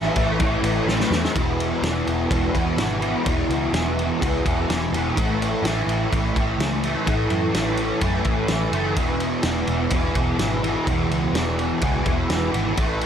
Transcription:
Already playing: E3 A3
0.16 A1, kick, ride
0.39 A1 A2 E3 A3, kick, ride
0.63 A1, ride
0.86 A1 A2 E3, snare
0.90 A3
1.00 snare
1.11 E2 E3 A3, snare
1.25 snare
1.34 E1 E2 B2 E3, kick, ride
1.60 ride
1.82 E1 E2 B2 E3, snare, ride
2.07 E1, ride
2.30 E1 E2 B2 E3, kick, ride
2.53 E1 B2 E3, kick, ride
2.77 G#1, snare, ride
2.99 B2 E3, ride
3.23 E1 E2 B2 E3, kick, ride
3.48 C#2, ride
3.72 E1 E2 B2 E3, snare, ride
3.99 ride
4.20 C#2 E2 B2 E3, kick, ride
4.45 E1 B2 E3, kick, ride
4.68 E1, snare, ride
4.92 E1 E3, ride
4.96 B2
5.16 A1 A2 E3 A3, kick, ride
5.42 ride
5.62 A1 A2 E3, snare, ride
5.67 A3
5.87 A1, ride
6.11 A1 A2 E3 A3, kick, ride
6.36 A1 E3 A3, kick, ride
6.58 C#2, snare, ride
6.83 E3 A3, ride
7.06 A1 A2 E3 A3, kick, ride
7.30 F#2, ride
7.54 A1 A2 E3 A3, snare, ride
7.77 ride
8.01 F#2 A2 E3 A3, kick, ride
8.24 A1 E3 A3, kick, ride
8.48 A1, snare, ride
8.71 F#1 E3 A3, ride
8.95 E1 E2 B2 E3, kick, ride
9.20 ride
9.43 E1 E2 B2 E3, snare, ride
9.67 E1, ride
9.90 E1 E2 B2 E3, kick, ride
10.15 E1 B2 E3, kick, ride
10.39 G#1, snare, ride
10.63 B2 E3, ride
10.87 E1 E2 B2 E3, kick, ride
11.10 C#2, ride
11.33 E1 E2 B2 E3, snare, ride
11.59 ride
11.81 C#2 E2 B2 E3, kick, ride
12.03 E1 B2 E3, kick, ride
12.30 E1, snare, ride
12.51 G#1 B2 E3, ride
12.75 A1 A2 E3 A3, kick, ride
13.01 ride

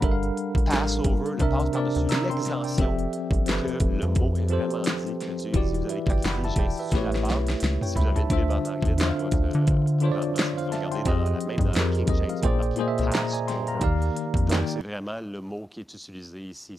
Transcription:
Already playing: F#5 B5
0.01 G1 G3 D4 A4 A#4, kick, closed hi-hat
0.05 E5
0.11 F5
0.23 closed hi-hat
0.37 closed hi-hat
0.55 A#1, kick, closed hi-hat
0.69 A1 G3 D4 A4 A#4, closed hi-hat
0.74 F5, snare, clap
0.92 closed hi-hat
1.04 G1, kick, closed hi-hat
1.26 closed hi-hat
1.38 C2 C3 C4 D4 A#4, kick, closed hi-hat
1.43 E5
1.60 closed hi-hat
1.73 C3 C4 D4 A#4, closed hi-hat
1.77 D5
1.95 D2, closed hi-hat
2.09 A#5 E6, snare, closed hi-hat
2.13 clap
2.30 G5 C6, closed hi-hat
2.45 snare, closed hi-hat
2.64 D5 G5, closed hi-hat
2.77 F1 F3 C4 G4 A4, kick, closed hi-hat
2.81 E5
2.99 closed hi-hat
3.13 closed hi-hat
3.31 G1, kick, closed hi-hat
3.46 F3 C4 G4 A4, snare, closed hi-hat
3.50 B4, clap
3.68 closed hi-hat
3.80 F1, kick, closed hi-hat
4.02 F2, closed hi-hat
4.15 kick, closed hi-hat
4.35 closed hi-hat
4.48 F3 C4 G4 A4, closed hi-hat
4.53 C5
4.70 closed hi-hat
4.84 snare, closed hi-hat
4.88 clap
5.07 closed hi-hat
5.21 snare, closed hi-hat
5.40 closed hi-hat
5.53 E1 E3 E4 F#4 G4, kick, closed hi-hat
5.57 D5
5.74 closed hi-hat
5.89 B4 E5, closed hi-hat
6.07 G1 D5 G5, kick, closed hi-hat
6.22 F#1 F#5 B5, snare, closed hi-hat
6.27 clap
6.44 E5 A5, closed hi-hat
6.56 E1 D5 G5, kick, closed hi-hat
6.77 B4 E5, closed hi-hat
6.91 A1 A3 E4 G4 B4, kick, snare, closed hi-hat
6.96 C#5
7.12 snare, closed hi-hat
7.25 B1, closed hi-hat
7.30 snare
7.47 snare, closed hi-hat
7.60 C#2, snare, closed hi-hat
7.81 C#5 G5, closed hi-hat, mid tom
7.96 C#2 E5 B5, closed hi-hat, floor tom
8.16 E5 A5, closed hi-hat, floor tom
8.29 D2 D3 D4 F4 C5, kick, closed hi-hat
8.33 E5
8.50 closed hi-hat
8.65 closed hi-hat
8.82 E2, kick, closed hi-hat
8.97 D3 D4 F4 C5, snare, closed hi-hat
9.02 E5, clap
9.08 F5
9.19 closed hi-hat
9.31 D2, kick, closed hi-hat
9.53 D3, closed hi-hat
9.67 kick, closed hi-hat
9.87 closed hi-hat
10.00 D3 D4 F4 C5, closed hi-hat
10.05 C#5
10.12 D5
10.22 closed hi-hat
10.36 snare, closed hi-hat
10.40 clap
10.57 C5 F5, closed hi-hat
10.72 E5 A5, snare, closed hi-hat
10.91 G5 C6, closed hi-hat
11.04 F2 F3 C4 G4 G#4, kick, closed hi-hat
11.08 D#5
11.26 closed hi-hat
11.41 closed hi-hat
11.58 G2, kick, closed hi-hat
11.73 F2 F3 C4 G4 G#4, snare, closed hi-hat
11.78 A#4, clap
11.95 closed hi-hat
12.07 D#2 D#5, kick, closed hi-hat
12.29 F5, closed hi-hat
12.42 A#1 A#2 A#3 G#4 C5 G5, kick, closed hi-hat
12.46 D5
12.62 closed hi-hat
12.76 A#2 A#3 G#4 G#5, closed hi-hat
12.80 C5 D#5
12.88 E5
12.98 C2, closed hi-hat
13.12 A#5, snare, closed hi-hat
13.16 clap
13.33 D5 G#5, closed hi-hat
13.48 G5 C6, snare, closed hi-hat
13.67 F5 A#5, closed hi-hat
13.80 D#2 D#3 A#3 G4 D5, kick, closed hi-hat
13.84 F5
14.02 closed hi-hat
14.16 closed hi-hat
14.34 F2, kick, closed hi-hat
14.49 D#3 A#3 G4 D5, snare, closed hi-hat
14.53 G5, clap
14.71 closed hi-hat

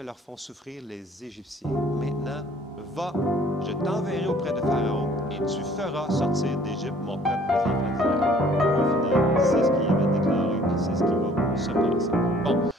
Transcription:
1.64 D2 C3
1.72 G#3 F4
3.15 G2 D3
3.22 B3 F4
3.79 F3 D4 G4
4.11 G4
4.28 B4
4.46 D5
4.63 D2 C3 G#3
4.67 F4
5.38 C3 G3 D4
6.09 G2
6.13 D3 B3
6.20 F4
7.25 G5
7.49 A#4 D5 F5
7.65 C2
7.99 D#5
8.04 A#3 C4 D4 D#4
8.22 D5 F5
8.26 A#4
8.40 G1 G2
8.53 D5
8.60 G4 D#5
8.65 A#4
8.78 A#3 C4 D4 D#4
9.12 C2 E3 E4 G4 C5
9.36 C#5
9.43 C5
9.50 A#3 C4 C#4 E4 A#4
9.62 C5
9.89 G1 G2
10.26 A#3 C4 C#4 E4
10.63 F2
11.00 G#3 A#3 D#4 F4 G4
11.37 C2
11.75 G#3 A#3 D#4 F4 G4
12.13 A#1
12.48 G#3 A#3 B3 D4

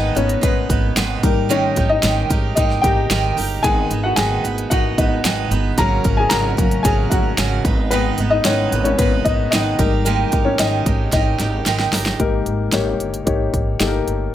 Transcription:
Already playing: G#1 G#2 D#3 G#3 B3 D#4 B4 D#5
0.15 G#1 G#3 B3 C#4 D#4 B4 C#5, closed hi-hat
0.29 closed hi-hat
0.41 G#1 G#3 B3 D#4 B4, kick, closed hi-hat
0.69 G#1 G#3 B3 D#4 B4, kick, closed hi-hat
0.96 G#1 G#2 D#3 G#3 B3 D#4 B4, snare, closed hi-hat
1.23 G#1 D#3 G3 G#3 A#3 D#4 G4 A#4, kick, closed hi-hat
1.49 G#2 D#3 G#3 C#4 D#4 G4 A#4 C#5, closed hi-hat
1.76 G#1 G#3 D#4 G4 A#4, kick, closed hi-hat
1.89 D#4 D#5
2.02 G#1 G#2 D#3 G#3 D#4 G4 A#4, snare, closed hi-hat
2.30 G#1 G#3 D#4 G4 A#4, kick, closed hi-hat
2.55 G#1 G#3 D#4 G4 A#4 D#5, kick, closed hi-hat
2.70 snare
2.82 G#1 D#4 G4 A#4 G5, kick, closed hi-hat
2.86 G#3
3.10 G#1 G#2 D#3 G#3 D#4 G4 A#4, snare, closed hi-hat
3.37 G1 G#3 D#4 G4 A#4, open hi-hat
3.63 G#1 G#2 D#3 G#3 B3 D#4 G#4 B4 G#5, kick, closed hi-hat
3.90 G#1 G#3 B3 D#4 B4, closed hi-hat
4.03 F#4 F#5
4.16 G#1 G#2 D#3 G#3 B3 D#4 G#4 B4 G#5, snare, closed hi-hat
4.44 G#1 G#3 B3 D#4 B4, closed hi-hat
4.58 closed hi-hat
4.70 G#1 G#3 B3 D#4 F#4 B4 F#5, kick, closed hi-hat
4.98 G#1 G#3 B3 D#4 B4 D#5, kick, closed hi-hat
5.25 G#1 G#2 D#3 G#3 B3 D#4 B4, snare, closed hi-hat
5.51 G1 G#3 B3 D#4 B4, closed hi-hat
5.78 G#1 G#2 C#3 F#3 A#3 C#4 F#4 A#4 A#5, kick, closed hi-hat
6.04 G#1 F#3 C#4 F#4 A#4, kick, closed hi-hat
6.17 G#4 G#5
6.29 G#1 G#2 C#3 F#3 C#4 F#4 A#4 A#5, snare, closed hi-hat
6.57 G#1 C#3 F#3 A#3 C#4 F#4 A#4, kick, closed hi-hat
6.71 closed hi-hat
6.83 G#1 F#3 C#4 F#4 G#4 G#5, kick, closed hi-hat
6.87 A#4
7.10 G#1 F#3 C#4 F#4 A#4 F#5, kick, closed hi-hat
7.38 G#1 G#2 C#3 F#3 C#4 F#4 A#4, snare, closed hi-hat
7.65 G#1 G#3 B3 D#4 B4, kick, closed hi-hat
7.91 G#2 D#3 G#3 B3 D#4 B4, closed hi-hat
8.18 G#1 G#3 B3 D#4 B4, closed hi-hat
8.30 D#4 D#5
8.45 G#1 G#2 D#3 G#3 B3 C#4 D#4 B4 C#5, snare, closed hi-hat
8.72 G#1 G#3 B3 D#4 B4, closed hi-hat
8.84 C#4 C#5, closed hi-hat
8.98 G#1 G#3 B3 D#4 B4, kick, closed hi-hat
9.25 G#1 B3 D#4 B4 D#5, kick, closed hi-hat
9.29 G#3
9.51 G#1 G#2 D#3 G#3 B3 D#4 D#5, snare, closed hi-hat
9.55 D#4 B4
9.78 G#1 D#3 G3 G#3 A#3 D#4 G4 A#4, kick, closed hi-hat
10.05 G#2 D#3 G#3 A#3 D#4 G4 A#4, closed hi-hat
10.32 G#1 G#3 D#4 G4 A#4, kick, closed hi-hat
10.45 C#4 C#5
10.59 G#1 G#2 D#3 G#3 D#4 G4 A#4 D#5, snare, closed hi-hat
10.86 G#1 G#3 D#4 G4 A#4, kick, closed hi-hat
11.12 G#1 G#3 D#4 G4 A#4 D#5, kick, snare, closed hi-hat
11.39 G#1 G#3 D#4 G4 A#4, snare, closed hi-hat
11.66 G#1 G#2 D#3 G#3 D#4 G4 A#4, snare, closed hi-hat
11.80 snare
11.93 G1 G#3 D#4 G4 A#4, snare, open hi-hat
12.06 snare
12.19 G#1 G#2 A#3 D#4 G4 A#4, kick, closed hi-hat
12.46 G#1, closed hi-hat
12.72 G#1 A#3 D#4 G4 C#5, snare, closed hi-hat
13.00 G1, closed hi-hat
13.14 closed hi-hat
13.25 G#1 A#3 D#4 G4 C#5, kick, closed hi-hat
13.54 G#1, kick, closed hi-hat
13.79 G1 A#3 D#4 G4 A4, snare, closed hi-hat
13.87 A#4
14.07 G1, closed hi-hat

